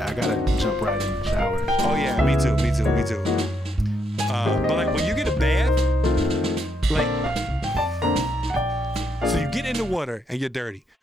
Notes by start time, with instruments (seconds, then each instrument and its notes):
Already playing: upright bass D2, grand piano F#4 D#5
0.07 mid tom
0.20 grand piano D#3 C4 D4 F#4, snare, hi-hat pedal
0.47 kick, crash
0.60 upright bass G1, grand piano F4 C5, brush sweep, kick
0.87 grand piano D5
1.00 snare, hi-hat pedal
1.25 upright bass F1, grand piano D#5, snare
1.39 upright bass A#1, grand piano A#4 F5, brush sweep, kick
1.68 grand piano A#4 G5
1.78 grand piano G3 A#3 F4 A#4, snare, hi-hat pedal
2.05 snare
2.18 upright bass C#2, grand piano E3 B3 C#4 G#4 B4 E5, brush sweep, kick
2.58 snare, hi-hat pedal
2.85 grand piano E3 G#3 A#3 F#4 A#4 C#5
2.97 upright bass F#2, brush sweep, kick
3.25 grand piano E3 G#3 A#3 F#4, snare
3.38 snare, hi-hat pedal
3.65 snare
3.78 upright bass G#2, brush sweep, kick
4.18 grand piano G#5, snare, hi-hat pedal
4.45 grand piano D#3 G#3 C4 G4 G5
4.57 upright bass D#2, brush sweep, kick
4.63 grand piano C5 D#5
4.87 grand piano D5
4.97 grand piano D#5, snare, hi-hat pedal
5.11 upright bass G2
5.24 upright bass D2, grand piano C5, snare
5.37 upright bass C2, grand piano D#4 A#4, brush sweep, kick
5.67 grand piano D#4 C5
5.77 snare, hi-hat pedal
6.03 grand piano D#3 A3 C4 F4, snare
6.16 upright bass F2, snare
6.30 snare
6.44 snare
6.57 snare, hi-hat pedal
6.83 kick, crash
6.95 upright bass A#1, grand piano D3 A#3 C4 A4 D5, brush sweep, kick
7.24 grand piano F5
7.36 snare, hi-hat pedal
7.48 upright bass C2
7.62 upright bass A1, grand piano G5, snare
7.74 upright bass F2, grand piano D5 A5, brush sweep, kick
8.02 grand piano D3 A#3 C4 D4 A#5
8.15 upright bass B1, snare, hi-hat pedal
8.43 snare
8.50 grand piano F#5
8.54 upright bass A#1, grand piano D5 G5, brush sweep, kick
8.95 snare, hi-hat pedal
9.22 grand piano F3 A#3 D4 G#4 D5 F5
9.35 upright bass F1, brush sweep, kick
9.74 snare, hi-hat pedal